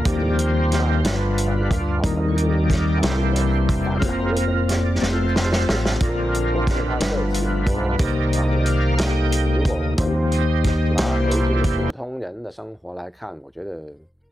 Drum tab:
HH |x-x-x-x-x-x-|x-x-x-x-x-x-|x-x-x-------|x-x-x-x-x-x-|
SD |----o-o-----|----o-o-----|----o-o-oooo|----o-o-----|
BD |o---------o-|o---o-----o-|o-----------|o---o-----o-|

HH |x-x-x-x-x-x-|x-x-x-x-x-x-|
SD |------o-----|----o-o-----|
BD |o---------o-|o---o-----o-|